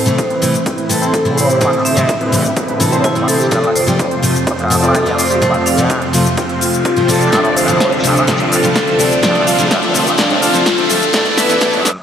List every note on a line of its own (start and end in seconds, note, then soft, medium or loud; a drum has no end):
0.00 3.48 A2 medium
0.00 1.59 E3 medium
0.00 0.12 C4 medium
0.00 3.48 C4 medium
0.00 0.12 E4 medium
0.00 0.12 C5 medium
0.00 0.62 C5 loud
0.00 riser medium
0.06 0.19 C3 medium
0.06 0.19 E3 medium
0.06 0.19 A3 medium
0.06 0.19 G4 loud
0.06 closed hi-hat soft
0.06 shaker soft
0.18 kick loud
0.18 closed hi-hat medium
0.18 shaker soft
0.30 0.47 C4 medium
0.30 0.47 E4 medium
0.30 0.47 B4 loud
0.30 closed hi-hat soft
0.42 0.54 C3 medium
0.42 0.54 E3 medium
0.42 0.55 A3 medium
0.42 0.55 E4 medium
0.42 open hi-hat loud
0.42 shaker medium
0.54 closed hi-hat soft
0.54 shaker soft
0.66 0.93 C4 medium
0.66 0.93 E4 medium
0.66 0.93 B4 medium
0.66 kick loud
0.66 closed hi-hat medium
0.66 shaker soft
0.78 closed hi-hat soft
0.89 1.22 C3 medium
0.89 1.23 E3 medium
0.89 1.23 A3 medium
0.89 1.12 A4 medium
0.89 1.23 A4 loud
0.89 open hi-hat loud
0.89 shaker medium
1.02 1.47 C4 loud
1.02 1.47 E4 medium
1.02 1.47 C5 loud
1.02 closed hi-hat soft
1.02 shaker soft
1.14 1.36 A4 medium
1.14 kick loud
1.14 closed hi-hat medium
1.14 shaker soft
1.25 1.58 C3 medium
1.25 1.58 E3 medium
1.25 1.59 A3 medium
1.25 1.59 E4 medium
1.25 closed hi-hat soft
1.37 1.60 C5 medium
1.37 open hi-hat loud
1.37 shaker medium
1.49 1.58 C4 medium
1.49 1.58 E4 medium
1.49 1.58 G4 medium
1.49 closed hi-hat soft
1.49 shaker soft
1.61 1.73 C3 medium
1.61 3.50 D3 medium
1.61 1.74 E3 medium
1.61 1.74 A3 medium
1.61 1.82 C4 loud
1.61 1.82 E4 medium
1.61 1.74 E4 medium
1.61 1.82 A4 loud
1.61 1.86 C5 loud
1.61 kick loud
1.61 closed hi-hat medium
1.61 shaker soft
1.73 closed hi-hat soft
1.85 2.02 C4 medium
1.85 2.02 E4 medium
1.85 2.02 C5 medium
1.85 2.53 E5 loud
1.85 open hi-hat loud
1.85 shaker medium
1.97 2.09 C3 medium
1.97 2.09 E3 medium
1.97 2.09 A3 medium
1.97 2.10 G4 loud
1.97 closed hi-hat soft
1.97 shaker soft
2.09 kick loud
2.09 closed hi-hat medium
2.09 shaker soft
2.21 2.38 C4 medium
2.21 2.38 E4 medium
2.21 2.38 B4 loud
2.21 closed hi-hat soft
2.32 2.45 C3 medium
2.32 2.45 E3 medium
2.32 2.45 A3 medium
2.32 2.45 E4 loud
2.32 open hi-hat loud
2.32 shaker medium
2.45 closed hi-hat soft
2.45 shaker soft
2.56 2.84 C4 medium
2.56 2.84 E4 medium
2.56 2.84 B4 medium
2.56 kick loud
2.56 closed hi-hat medium
2.56 shaker soft
2.68 closed hi-hat soft
2.80 3.13 C3 medium
2.80 3.13 E3 medium
2.80 3.13 A3 medium
2.80 3.03 E4 medium
2.80 3.14 A4 loud
2.80 open hi-hat loud
2.80 shaker medium
2.92 3.37 C4 loud
2.92 3.37 E4 medium
2.92 3.37 C5 loud
2.92 closed hi-hat soft
2.92 shaker soft
3.04 3.26 E4 medium
3.04 kick loud
3.04 closed hi-hat medium
3.04 shaker soft
3.15 3.49 C3 medium
3.15 3.49 E3 medium
3.15 3.49 A3 medium
3.15 3.49 E4 medium
3.15 closed hi-hat soft
3.28 3.50 A4 loud
3.28 open hi-hat loud
3.28 shaker medium
3.40 3.49 C4 medium
3.40 3.49 E4 medium
3.40 3.49 G4 medium
3.40 closed hi-hat soft
3.40 shaker soft
3.51 7.29 F2 medium
3.51 3.64 C3 loud
3.51 11.10 C3 medium
3.51 3.64 F3 medium
3.51 7.29 A3 medium
3.51 3.64 A3 medium
3.51 3.73 C4 loud
3.51 3.73 F4 medium
3.51 3.64 F4 medium
3.51 3.73 A4 loud
3.51 3.76 A4 loud
3.51 kick loud
3.51 closed hi-hat medium
3.51 shaker soft
3.64 closed hi-hat soft
3.75 3.93 C4 medium
3.75 3.93 F4 medium
3.75 4.43 C5 loud
3.75 3.93 D5 medium
3.75 open hi-hat loud
3.75 shaker medium
3.87 3.99 C3 medium
3.87 4.00 F3 medium
3.87 4.00 A3 medium
3.87 4.00 G4 loud
3.87 shaker soft
3.99 kick loud
3.99 closed hi-hat medium
3.99 shaker soft
4.11 4.28 C4 medium
4.11 4.28 F4 medium
4.11 4.28 C5 loud
4.11 closed hi-hat soft
4.22 4.35 C3 medium
4.22 4.35 F3 medium
4.22 4.36 A3 medium
4.22 4.36 F4 medium
4.22 open hi-hat loud
4.22 shaker medium
4.35 closed hi-hat soft
4.35 shaker soft
4.47 4.74 C4 medium
4.47 4.74 F4 medium
4.47 4.74 C5 medium
4.47 kick loud
4.47 closed hi-hat medium
4.47 shaker soft
4.59 closed hi-hat soft
4.70 5.03 C3 medium
4.70 5.04 F3 medium
4.70 5.04 A3 medium
4.70 4.94 A4 medium
4.70 5.04 A4 medium
4.70 open hi-hat loud
4.70 shaker medium
4.83 5.28 C4 loud
4.83 5.28 F4 medium
4.83 5.28 D5 loud
4.83 shaker soft
4.95 5.19 A4 medium
4.95 kick loud
4.95 closed hi-hat medium
4.95 shaker soft
5.06 5.39 C3 medium
5.06 5.39 F3 medium
5.06 5.39 A3 medium
5.06 5.40 F4 medium
5.06 closed hi-hat soft
5.18 5.41 C5 medium
5.18 open hi-hat loud
5.18 shaker medium
5.30 5.39 C4 medium
5.30 5.39 F4 medium
5.30 5.39 G4 medium
5.30 closed hi-hat soft
5.30 shaker soft
5.42 5.54 C3 medium
5.42 5.54 F3 medium
5.42 5.55 A3 medium
5.42 5.63 C4 loud
5.42 5.63 F4 medium
5.42 5.55 F4 medium
5.42 5.63 A4 loud
5.42 5.67 C5 loud
5.42 kick loud
5.42 closed hi-hat medium
5.42 shaker soft
5.54 closed hi-hat soft
5.66 5.83 C4 medium
5.66 5.83 F4 medium
5.66 5.83 D5 medium
5.66 6.34 F5 loud
5.66 open hi-hat loud
5.66 shaker medium
5.77 5.90 C3 medium
5.77 5.90 F3 medium
5.77 5.90 A3 medium
5.77 5.91 G4 loud
5.77 closed hi-hat soft
5.77 shaker soft
5.90 kick loud
5.90 closed hi-hat medium
5.90 shaker soft
6.02 6.19 C4 medium
6.02 6.19 F4 medium
6.02 6.19 C5 medium
6.02 closed hi-hat soft
6.13 6.26 C3 medium
6.13 6.26 F3 medium
6.13 6.26 A3 medium
6.13 6.26 F4 medium
6.13 open hi-hat loud
6.13 shaker medium
6.25 closed hi-hat soft
6.25 shaker soft
6.37 6.65 C4 medium
6.37 6.65 F4 medium
6.37 6.65 C5 medium
6.37 kick loud
6.37 closed hi-hat medium
6.37 shaker soft
6.49 closed hi-hat soft
6.61 6.84 F4 medium
6.61 open hi-hat loud
6.61 shaker medium
6.73 closed hi-hat soft
6.73 shaker soft
6.85 6.94 C4 medium
6.85 6.94 F4 medium
6.85 7.07 F4 medium
6.85 6.94 G4 loud
6.85 kick loud
6.85 closed hi-hat medium
6.85 shaker soft
6.96 7.06 C3 medium
6.96 7.06 F3 medium
6.96 7.06 A3 medium
6.96 7.07 C4 medium
6.96 7.07 F4 medium
6.96 7.06 F4 medium
6.96 7.07 C5 loud
6.96 closed hi-hat soft
7.08 7.28 C3 loud
7.08 7.28 F3 medium
7.08 7.29 A3 medium
7.08 7.30 C4 medium
7.08 7.30 F4 medium
7.08 7.31 A4 loud
7.08 7.29 A4 loud
7.08 7.30 D5 medium
7.08 open hi-hat loud
7.08 shaker medium
7.21 closed hi-hat soft
7.21 shaker soft
7.32 11.10 D2 medium
7.32 7.45 C3 medium
7.32 7.45 F3 medium
7.32 11.10 F3 medium
7.32 7.45 A3 medium
7.32 7.54 C4 medium
7.32 7.54 D4 medium
7.32 7.45 D4 loud
7.32 7.54 F4 medium
7.32 7.54 A4 medium
7.32 7.57 A4 loud
7.32 7.54 D5 loud
7.32 kick loud
7.32 snare soft
7.32 closed hi-hat medium
7.32 shaker soft
7.45 closed hi-hat soft
7.56 7.74 C4 medium
7.56 7.74 D4 medium
7.56 7.74 F4 medium
7.56 7.74 A4 medium
7.56 8.24 C5 loud
7.56 7.74 F5 medium
7.56 open hi-hat loud
7.56 shaker medium
7.68 7.80 C3 medium
7.68 7.81 F3 medium
7.68 7.81 A3 medium
7.68 7.81 E4 medium
7.68 closed hi-hat soft
7.68 shaker soft
7.80 kick loud
7.80 snare soft
7.80 closed hi-hat medium
7.80 shaker soft
7.92 8.09 C4 medium
7.92 8.09 D4 medium
7.92 8.09 F4 medium
7.92 8.09 A4 medium
7.92 8.09 E5 medium
7.92 closed hi-hat soft
8.04 8.16 C3 medium
8.04 8.16 F3 medium
8.04 8.17 A3 medium
8.04 8.17 D4 medium
8.04 open hi-hat loud
8.04 shaker medium
8.16 closed hi-hat soft
8.16 shaker soft
8.27 8.40 C3 medium
8.27 8.40 F3 medium
8.27 8.40 A3 medium
8.27 8.49 C4 medium
8.27 8.49 D4 medium
8.27 8.41 D4 loud
8.27 8.49 F4 medium
8.27 8.49 A4 medium
8.27 8.49 D5 loud
8.27 kick loud
8.27 snare medium
8.27 closed hi-hat medium
8.27 shaker soft
8.40 closed hi-hat soft
8.52 8.69 C4 medium
8.52 8.69 D4 medium
8.52 8.69 F4 medium
8.52 8.69 A4 medium
8.52 8.74 A4 medium
8.52 8.69 F5 medium
8.52 open hi-hat loud
8.52 shaker medium
8.63 8.76 C3 medium
8.63 8.76 F3 medium
8.63 8.76 A3 medium
8.63 8.76 E4 medium
8.63 closed hi-hat soft
8.63 shaker soft
8.76 9.00 A4 medium
8.76 kick loud
8.76 snare medium
8.76 closed hi-hat medium
8.76 shaker soft
8.87 9.05 C4 medium
8.87 9.05 D4 medium
8.87 9.05 F4 medium
8.87 9.05 A4 medium
8.87 9.05 E5 medium
8.87 closed hi-hat soft
8.99 9.11 C3 medium
8.99 9.12 F3 medium
8.99 9.12 A3 medium
8.99 9.12 D4 medium
8.99 9.06 D5 medium
8.99 open hi-hat loud
8.99 shaker medium
9.06 9.11 C5 medium
9.11 9.22 D5 medium
9.11 closed hi-hat soft
9.11 shaker soft
9.23 9.35 C3 medium
9.23 9.35 F3 medium
9.23 9.36 A3 medium
9.23 9.44 C4 loud
9.23 9.44 D4 medium
9.23 9.36 D4 loud
9.23 9.44 F4 medium
9.23 9.44 A4 medium
9.23 9.44 D5 loud
9.23 9.34 D5 loud
9.23 kick loud
9.23 snare medium
9.23 closed hi-hat medium
9.23 shaker soft
9.35 closed hi-hat soft
9.47 9.64 C4 medium
9.47 9.64 D4 medium
9.47 9.64 F4 medium
9.47 9.64 A4 medium
9.47 9.64 F5 medium
9.47 10.15 F5 loud
9.47 open hi-hat loud
9.47 shaker medium
9.58 9.71 C3 medium
9.58 9.71 F3 medium
9.58 9.71 A3 medium
9.58 9.72 E4 loud
9.58 closed hi-hat soft
9.58 shaker soft
9.71 kick loud
9.71 snare medium
9.71 closed hi-hat medium
9.71 shaker soft
9.83 10.00 C4 medium
9.83 10.00 D4 medium
9.83 10.00 F4 medium
9.83 10.00 A4 medium
9.83 10.00 E5 medium
9.83 closed hi-hat soft
9.94 10.07 C3 medium
9.94 10.07 F3 medium
9.94 10.07 A3 medium
9.94 10.07 D4 medium
9.94 open hi-hat loud
9.94 shaker medium
10.07 closed hi-hat soft
10.07 shaker soft
10.18 10.30 C3 loud
10.18 10.31 F3 medium
10.18 10.31 A3 medium
10.18 10.39 C4 loud
10.18 10.39 D4 medium
10.18 10.31 D4 loud
10.18 10.39 F4 medium
10.18 10.39 A4 medium
10.18 10.39 D5 loud
10.18 kick loud
10.18 snare medium
10.18 closed hi-hat medium
10.18 shaker soft
10.30 closed hi-hat soft
10.42 10.59 C4 medium
10.42 10.59 D4 medium
10.42 10.59 F4 medium
10.42 10.65 F4 medium
10.42 10.59 A4 medium
10.42 10.59 F5 medium
10.42 open hi-hat loud
10.42 shaker medium
10.54 10.66 C3 medium
10.54 10.66 F3 medium
10.54 10.67 A3 medium
10.54 10.67 E4 medium
10.54 closed hi-hat soft
10.54 shaker soft
10.66 10.91 F4 medium
10.66 kick loud
10.66 snare medium
10.66 closed hi-hat medium
10.66 shaker soft
10.78 10.95 C4 medium
10.78 10.95 D4 medium
10.78 10.95 F4 medium
10.78 10.95 A4 medium
10.78 10.95 E5 medium
10.78 closed hi-hat soft
10.89 11.02 C3 medium
10.89 11.02 F3 medium
10.89 11.02 A3 medium
10.89 11.02 D4 loud
10.89 11.12 A4 loud
10.89 open hi-hat loud
10.89 shaker medium
11.02 closed hi-hat soft
11.02 shaker soft
11.13 11.94 E2 medium
11.13 11.26 B2 medium
11.13 11.94 B2 medium
11.13 11.26 E3 medium
11.13 11.94 A3 medium
11.13 11.26 A3 medium
11.13 11.35 B3 loud
11.13 11.35 D4 medium
11.13 11.26 D4 loud
11.13 11.35 E4 medium
11.13 11.35 A4 medium
11.13 11.36 A4 loud
11.13 11.35 D5 loud
11.13 kick loud
11.13 snare medium
11.13 closed hi-hat loud
11.13 shaker soft
11.26 closed hi-hat soft
11.37 11.55 B3 medium
11.37 11.55 D4 medium
11.37 11.55 E4 medium
11.37 11.55 A4 medium
11.37 11.94 B4 loud
11.37 11.55 E5 medium
11.37 snare medium
11.37 open hi-hat loud
11.37 shaker medium
11.49 11.59 B2 medium
11.49 11.59 E3 medium
11.49 11.60 A3 medium
11.49 11.60 E4 medium
11.49 closed hi-hat soft
11.49 shaker soft
11.61 11.73 B2 medium
11.61 11.73 E3 medium
11.61 11.74 A3 medium
11.61 11.82 B3 loud
11.61 11.82 D4 medium
11.61 11.74 D4 loud
11.61 11.82 E4 medium
11.61 11.82 A4 medium
11.61 11.82 D5 loud
11.61 kick loud
11.61 snare medium
11.61 closed hi-hat loud
11.61 shaker soft
11.73 closed hi-hat soft
11.85 11.94 B3 medium
11.85 11.94 D4 medium
11.85 11.94 E4 medium
11.85 11.94 A4 medium
11.85 11.94 E5 medium
11.85 snare medium
11.85 open hi-hat loud
11.85 shaker medium